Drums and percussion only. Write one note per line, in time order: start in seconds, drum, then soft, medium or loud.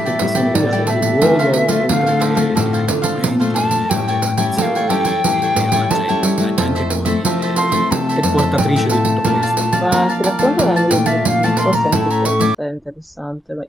0.06 pandeiro soft
0.19 pandeiro medium
0.35 pandeiro medium
0.55 pandeiro medium
0.73 pandeiro soft
0.87 pandeiro medium
1.02 pandeiro medium
1.22 pandeiro medium
1.40 pandeiro soft
1.54 pandeiro medium
1.68 pandeiro medium
1.89 pandeiro medium
2.07 pandeiro soft
2.22 pandeiro medium
2.37 pandeiro medium
2.57 pandeiro medium
2.74 pandeiro soft
2.88 pandeiro medium
3.04 pandeiro medium
3.24 pandeiro medium
3.41 pandeiro soft
3.56 pandeiro medium
3.71 pandeiro medium
3.91 pandeiro medium
4.08 pandeiro soft
4.22 pandeiro medium
4.38 pandeiro medium
4.58 pandeiro medium
4.75 pandeiro soft
4.90 pandeiro medium
5.05 pandeiro medium
5.24 pandeiro medium
5.42 pandeiro soft
5.56 pandeiro medium
5.72 pandeiro medium
5.91 pandeiro medium
6.09 pandeiro soft
6.23 pandeiro medium
6.38 pandeiro medium
6.58 pandeiro medium
6.76 pandeiro soft
6.90 pandeiro medium
7.06 pandeiro medium
7.25 pandeiro medium
7.42 pandeiro soft
7.56 pandeiro medium
7.72 pandeiro medium
7.92 pandeiro medium
8.09 pandeiro soft
8.23 pandeiro medium
8.38 pandeiro medium
8.58 pandeiro medium
8.76 pandeiro soft
8.89 pandeiro medium
9.05 pandeiro medium
9.25 pandeiro medium
9.43 pandeiro soft
9.57 pandeiro medium
9.73 pandeiro medium
9.92 pandeiro medium
10.10 pandeiro soft
10.24 pandeiro medium
10.39 pandeiro medium
10.59 pandeiro medium
10.77 pandeiro soft
10.91 pandeiro medium
11.06 pandeiro medium
11.25 pandeiro medium
11.43 pandeiro soft
11.57 pandeiro medium
11.73 pandeiro medium
11.92 pandeiro medium
12.10 pandeiro soft
12.25 pandeiro medium
12.41 pandeiro medium